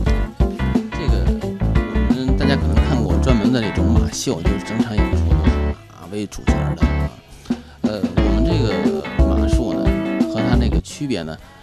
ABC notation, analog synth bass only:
X:1
M:4/4
L:1/16
Q:"Swing 16ths" 1/4=89
K:D
V:1 name="Analog synth bass" clef=bass
G,,, z2 =C,, z B,,, B,,, z A,,, A,,, z B,,, z G,,, E,, ^D,, | D,,2 D,, z3 E,,2 z6 E,, ^D,, | D,,2 z4 D,,2 D,,2 z6 | A,,,2 A,,, z3 C,,2 z6 C,, _B,,, |]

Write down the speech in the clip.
对这个我们大家可能看过专门的那种马秀，就是整场演出都是马为主角的啊。呃，我们这个马术呢，和它那个区别呢，